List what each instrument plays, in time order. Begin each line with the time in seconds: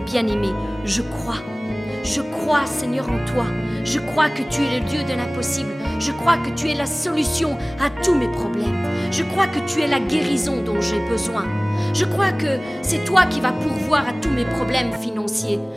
Already playing: clean electric guitar F#2 F#3 A#3 C#4, cello C#4, pedal steel guitar A#4
0.30 upright bass G#1, clean electric guitar G#2, cello D#4, pedal steel guitar B4
0.64 clean electric guitar D#3
0.99 clean electric guitar B3, cello D#4
1.34 clean electric guitar D#4, cello F#4
1.68 upright bass G#1, clean electric guitar D#4, cello G#4
2.04 upright bass D#2, clean electric guitar D#4, cello D#4
2.09 pedal steel guitar A#4
2.38 clean electric guitar G#3
2.55 clean electric guitar B3
2.73 clean electric guitar D#4
3.07 upright bass A#1, clean electric guitar A#2, pedal steel guitar G#4
3.12 cello F4
3.41 clean electric guitar F3
3.76 clean electric guitar C#4
3.80 cello F4
4.11 clean electric guitar F4
4.16 cello G#4
4.46 upright bass A#1, clean electric guitar F4
4.51 cello A#4
4.80 upright bass F2, cello C#4, clean electric guitar F4
5.16 clean electric guitar B2
5.49 clean electric guitar C#3
5.84 clean electric guitar D#2, upright bass D#2, cello D#4, pedal steel guitar A#4
6.20 clean electric guitar D#3, cello F4
6.54 clean electric guitar A#3
6.58 cello D#4
6.90 cello C#4, clean electric guitar D#4
7.25 upright bass D#2, clean electric guitar D#4
7.42 clean electric guitar F4
7.60 upright bass A#1, clean electric guitar D#4
7.97 clean electric guitar A#3, pedal steel guitar A#4
8.32 clean electric guitar D#4
8.66 upright bass F#2, clean electric guitar F#2, pedal steel guitar G#4
8.70 cello F4
9.00 clean electric guitar F#3
9.06 cello F#4
9.35 clean electric guitar A#3, pedal steel guitar F#4
9.71 clean electric guitar A#3
9.75 cello A#4
9.89 clean electric guitar C#4
10.06 upright bass F#2, clean electric guitar F#4, cello G#4
10.41 upright bass C#2, clean electric guitar C#4, cello C#4
10.75 pedal steel guitar A#4
11.11 clean electric guitar F#2
11.44 upright bass G#2, clean electric guitar G#2, pedal steel guitar B4
11.48 cello D#4
11.79 clean electric guitar D#3
12.15 clean electric guitar B3, cello D#4
12.50 clean electric guitar D#4, cello F#4
12.85 upright bass G#2, clean electric guitar D#4, cello G#4
13.20 upright bass D#2, clean electric guitar D#4, cello D#4
13.54 clean electric guitar F#2
13.89 clean electric guitar G#2
14.23 upright bass A#1, clean electric guitar A#2, cello F4, pedal steel guitar C#5
14.59 clean electric guitar F3
14.93 cello F4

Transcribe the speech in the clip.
bien-aimés. Je crois. Je crois, Seigneur, en toi. Je crois que tu es le Dieu de l'impossible. Je crois que tu es la solution à tous mes problèmes. Je crois que tu es la guérison dont j'ai besoin. Je crois que c'est toi qui vas pourvoir à tous mes problèmes financiers.